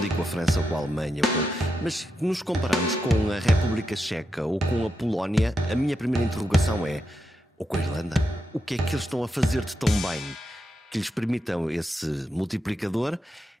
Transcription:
0, 0, Header, 1, 2, 480
1, 0, Start_track
1, 0, Tempo, 750000
1, 309, Time_signature, 4, 2, 24, 8
1, 2709, Tempo, 769231
1, 4149, Tempo, 818554
1, 5589, Tempo, 877193
1, 7027, End_track
2, 0, Start_track
2, 0, Title_t, "Drums"
2, 69, Note_on_c, 9, 43, 51
2, 133, Note_off_c, 9, 43, 0
2, 308, Note_on_c, 9, 43, 91
2, 309, Note_on_c, 9, 36, 84
2, 372, Note_off_c, 9, 43, 0
2, 373, Note_off_c, 9, 36, 0
2, 790, Note_on_c, 9, 38, 90
2, 854, Note_off_c, 9, 38, 0
2, 1028, Note_on_c, 9, 43, 55
2, 1092, Note_off_c, 9, 43, 0
2, 1630, Note_on_c, 9, 43, 49
2, 1694, Note_off_c, 9, 43, 0
2, 1747, Note_on_c, 9, 38, 95
2, 1811, Note_off_c, 9, 38, 0
2, 1989, Note_on_c, 9, 43, 54
2, 1990, Note_on_c, 9, 36, 68
2, 2053, Note_off_c, 9, 43, 0
2, 2054, Note_off_c, 9, 36, 0
2, 2230, Note_on_c, 9, 36, 81
2, 2232, Note_on_c, 9, 43, 97
2, 2294, Note_off_c, 9, 36, 0
2, 2296, Note_off_c, 9, 43, 0
2, 2946, Note_on_c, 9, 43, 53
2, 3009, Note_off_c, 9, 43, 0
2, 3422, Note_on_c, 9, 36, 74
2, 3484, Note_off_c, 9, 36, 0
2, 3544, Note_on_c, 9, 43, 48
2, 3607, Note_off_c, 9, 43, 0
2, 3908, Note_on_c, 9, 43, 49
2, 3970, Note_off_c, 9, 43, 0
2, 4151, Note_on_c, 9, 36, 80
2, 4151, Note_on_c, 9, 43, 84
2, 4210, Note_off_c, 9, 36, 0
2, 4210, Note_off_c, 9, 43, 0
2, 4854, Note_on_c, 9, 43, 52
2, 4912, Note_off_c, 9, 43, 0
2, 5097, Note_on_c, 9, 43, 49
2, 5099, Note_on_c, 9, 36, 67
2, 5155, Note_off_c, 9, 43, 0
2, 5158, Note_off_c, 9, 36, 0
2, 5467, Note_on_c, 9, 43, 52
2, 5526, Note_off_c, 9, 43, 0
2, 5827, Note_on_c, 9, 36, 58
2, 5827, Note_on_c, 9, 43, 54
2, 5881, Note_off_c, 9, 43, 0
2, 5882, Note_off_c, 9, 36, 0
2, 6065, Note_on_c, 9, 49, 62
2, 6066, Note_on_c, 9, 36, 76
2, 6120, Note_off_c, 9, 49, 0
2, 6121, Note_off_c, 9, 36, 0
2, 7027, End_track
0, 0, End_of_file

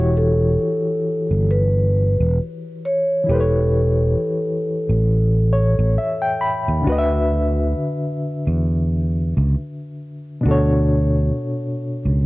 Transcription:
0, 0, Header, 1, 4, 480
1, 0, Start_track
1, 0, Tempo, 895522
1, 1760, Time_signature, 4, 2, 24, 8
1, 6567, End_track
2, 0, Start_track
2, 0, Title_t, "Vibraphone"
2, 0, Program_c, 0, 11
2, 92, Note_on_c, 0, 69, 86
2, 808, Note_on_c, 0, 71, 101
2, 827, Note_off_c, 0, 69, 0
2, 1263, Note_off_c, 0, 71, 0
2, 1529, Note_on_c, 0, 73, 100
2, 1770, Note_on_c, 0, 69, 90
2, 1772, Note_off_c, 0, 73, 0
2, 3184, Note_off_c, 0, 69, 0
2, 6567, End_track
3, 0, Start_track
3, 0, Title_t, "Reed electric piano"
3, 0, Program_c, 1, 4
3, 0, Control_c, 1, 64, 127
3, 0, Note_on_c, 1, 52, 76
3, 0, Note_on_c, 1, 64, 62
3, 0, Note_on_c, 1, 66, 70
3, 0, Note_on_c, 1, 67, 66
3, 0, Note_on_c, 1, 73, 88
3, 1730, Note_off_c, 1, 52, 0
3, 1735, Note_on_c, 1, 52, 62
3, 1737, Note_off_c, 1, 64, 0
3, 1743, Note_off_c, 1, 66, 0
3, 1750, Note_off_c, 1, 67, 0
3, 1750, Note_on_c, 1, 64, 58
3, 1757, Note_off_c, 1, 73, 0
3, 1763, Note_on_c, 1, 67, 63
3, 1767, Control_c, 1, 64, 0
3, 1777, Note_on_c, 1, 71, 64
3, 1789, Note_on_c, 1, 72, 58
3, 1815, Note_off_c, 1, 72, 0
3, 1825, Note_on_c, 1, 73, 72
3, 1849, Control_c, 1, 64, 127
3, 2957, Note_off_c, 1, 73, 0
3, 2963, Note_on_c, 1, 73, 69
3, 3185, Note_off_c, 1, 73, 0
3, 3205, Note_on_c, 1, 76, 64
3, 3331, Note_off_c, 1, 76, 0
3, 3333, Note_on_c, 1, 79, 76
3, 3430, Note_off_c, 1, 79, 0
3, 3436, Note_on_c, 1, 83, 74
3, 3646, Note_off_c, 1, 52, 0
3, 3654, Note_off_c, 1, 64, 0
3, 3655, Note_on_c, 1, 50, 76
3, 3660, Note_off_c, 1, 67, 0
3, 3661, Note_off_c, 1, 83, 0
3, 3667, Note_off_c, 1, 71, 0
3, 3669, Note_on_c, 1, 62, 70
3, 3682, Note_on_c, 1, 66, 66
3, 3687, Control_c, 1, 64, 0
3, 3696, Note_on_c, 1, 71, 72
3, 3709, Note_on_c, 1, 75, 69
3, 3735, Note_off_c, 1, 75, 0
3, 3744, Note_on_c, 1, 76, 94
3, 3780, Control_c, 1, 64, 127
3, 5566, Note_off_c, 1, 50, 0
3, 5573, Note_off_c, 1, 62, 0
3, 5579, Note_on_c, 1, 47, 86
3, 5580, Note_off_c, 1, 66, 0
3, 5586, Note_off_c, 1, 71, 0
3, 5591, Note_on_c, 1, 62, 74
3, 5605, Note_on_c, 1, 66, 68
3, 5607, Control_c, 1, 64, 0
3, 5611, Note_off_c, 1, 76, 0
3, 5619, Note_on_c, 1, 69, 64
3, 5633, Note_on_c, 1, 73, 80
3, 5703, Control_c, 1, 64, 127
3, 6567, Note_off_c, 1, 47, 0
3, 6567, Note_off_c, 1, 62, 0
3, 6567, Note_off_c, 1, 66, 0
3, 6567, Note_off_c, 1, 69, 0
3, 6567, Note_off_c, 1, 73, 0
3, 6567, End_track
4, 0, Start_track
4, 0, Title_t, "Fretless electric bass"
4, 0, Program_c, 2, 35
4, 0, Note_on_c, 2, 28, 89
4, 301, Note_off_c, 2, 28, 0
4, 702, Note_on_c, 2, 31, 88
4, 1159, Note_off_c, 2, 31, 0
4, 1181, Note_on_c, 2, 28, 87
4, 1274, Note_off_c, 2, 28, 0
4, 1764, Note_on_c, 2, 28, 93
4, 2221, Note_off_c, 2, 28, 0
4, 2623, Note_on_c, 2, 33, 81
4, 3079, Note_off_c, 2, 33, 0
4, 3102, Note_on_c, 2, 33, 94
4, 3195, Note_off_c, 2, 33, 0
4, 3582, Note_on_c, 2, 39, 83
4, 3674, Note_off_c, 2, 39, 0
4, 3683, Note_on_c, 2, 38, 112
4, 4140, Note_off_c, 2, 38, 0
4, 4541, Note_on_c, 2, 40, 88
4, 4998, Note_off_c, 2, 40, 0
4, 5022, Note_on_c, 2, 37, 91
4, 5114, Note_off_c, 2, 37, 0
4, 5604, Note_on_c, 2, 38, 98
4, 6061, Note_off_c, 2, 38, 0
4, 6461, Note_on_c, 2, 37, 73
4, 6567, Note_off_c, 2, 37, 0
4, 6567, End_track
0, 0, End_of_file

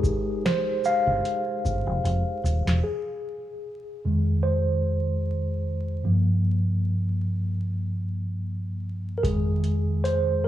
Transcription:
0, 0, Header, 1, 4, 480
1, 0, Start_track
1, 0, Tempo, 800000
1, 1699, Time_signature, 4, 2, 24, 8
1, 6284, End_track
2, 0, Start_track
2, 0, Title_t, "Tine electric piano"
2, 0, Program_c, 0, 4
2, 0, Control_c, 0, 64, 127
2, 0, Note_on_c, 0, 56, 50
2, 0, Note_on_c, 0, 63, 57
2, 0, Note_on_c, 0, 67, 54
2, 0, Note_on_c, 0, 68, 84
2, 274, Note_on_c, 0, 72, 102
2, 278, Note_off_c, 0, 68, 0
2, 379, Note_off_c, 0, 72, 0
2, 480, Note_off_c, 0, 67, 0
2, 482, Note_off_c, 0, 56, 0
2, 483, Note_off_c, 0, 63, 0
2, 514, Note_on_c, 0, 77, 98
2, 1442, Note_off_c, 0, 77, 0
2, 1703, Note_on_c, 0, 68, 69
2, 1707, Control_c, 0, 64, 0
2, 1816, Control_c, 0, 64, 127
2, 2429, Note_on_c, 0, 41, 51
2, 2430, Note_on_c, 0, 51, 46
2, 2436, Note_on_c, 0, 56, 49
2, 2658, Note_on_c, 0, 72, 75
2, 2690, Note_off_c, 0, 68, 0
2, 2755, Note_off_c, 0, 41, 0
2, 2756, Note_off_c, 0, 51, 0
2, 2759, Note_off_c, 0, 56, 0
2, 3354, Note_off_c, 0, 72, 0
2, 3622, Note_on_c, 0, 43, 51
2, 3626, Control_c, 0, 64, 0
2, 3628, Note_on_c, 0, 53, 45
2, 3631, Note_on_c, 0, 58, 53
2, 3735, Control_c, 0, 64, 127
2, 3952, Note_off_c, 0, 43, 0
2, 3955, Note_off_c, 0, 53, 0
2, 3956, Note_off_c, 0, 58, 0
2, 5506, Note_on_c, 0, 70, 62
2, 5540, Note_on_c, 0, 68, 85
2, 5541, Note_off_c, 0, 70, 0
2, 5547, Control_c, 0, 64, 0
2, 5547, Note_on_c, 0, 41, 52
2, 5551, Note_on_c, 0, 51, 49
2, 5554, Note_on_c, 0, 56, 55
2, 5658, Control_c, 0, 64, 127
2, 6024, Note_on_c, 0, 72, 98
2, 6034, Note_off_c, 0, 68, 0
2, 6264, Note_off_c, 0, 41, 0
2, 6268, Note_off_c, 0, 51, 0
2, 6269, Note_off_c, 0, 72, 0
2, 6270, Note_off_c, 0, 56, 0
2, 6284, End_track
3, 0, Start_track
3, 0, Title_t, "Fingered electric bass"
3, 0, Program_c, 1, 33
3, 640, Note_on_c, 1, 31, 88
3, 724, Note_off_c, 1, 31, 0
3, 990, Note_on_c, 1, 31, 83
3, 1097, Note_off_c, 1, 31, 0
3, 1118, Note_on_c, 1, 29, 80
3, 1203, Note_off_c, 1, 29, 0
3, 1222, Note_on_c, 1, 29, 82
3, 1333, Note_off_c, 1, 29, 0
3, 1461, Note_on_c, 1, 27, 86
3, 1572, Note_off_c, 1, 27, 0
3, 1598, Note_on_c, 1, 28, 74
3, 1683, Note_off_c, 1, 28, 0
3, 6284, End_track
4, 0, Start_track
4, 0, Title_t, "Drums"
4, 20, Note_on_c, 9, 36, 108
4, 26, Note_on_c, 9, 82, 51
4, 80, Note_off_c, 9, 36, 0
4, 86, Note_off_c, 9, 82, 0
4, 274, Note_on_c, 9, 42, 48
4, 275, Note_on_c, 9, 38, 104
4, 334, Note_off_c, 9, 42, 0
4, 335, Note_off_c, 9, 38, 0
4, 507, Note_on_c, 9, 82, 47
4, 567, Note_off_c, 9, 82, 0
4, 751, Note_on_c, 9, 42, 59
4, 811, Note_off_c, 9, 42, 0
4, 990, Note_on_c, 9, 36, 84
4, 994, Note_on_c, 9, 82, 40
4, 1050, Note_off_c, 9, 36, 0
4, 1054, Note_off_c, 9, 82, 0
4, 1232, Note_on_c, 9, 42, 62
4, 1292, Note_off_c, 9, 42, 0
4, 1475, Note_on_c, 9, 42, 45
4, 1475, Note_on_c, 9, 82, 45
4, 1535, Note_off_c, 9, 42, 0
4, 1535, Note_off_c, 9, 82, 0
4, 1604, Note_on_c, 9, 38, 84
4, 1664, Note_off_c, 9, 38, 0
4, 5541, Note_on_c, 9, 36, 103
4, 5548, Note_on_c, 9, 42, 80
4, 5601, Note_off_c, 9, 36, 0
4, 5608, Note_off_c, 9, 42, 0
4, 5782, Note_on_c, 9, 42, 46
4, 5842, Note_off_c, 9, 42, 0
4, 6031, Note_on_c, 9, 42, 43
4, 6091, Note_off_c, 9, 42, 0
4, 6284, End_track
0, 0, End_of_file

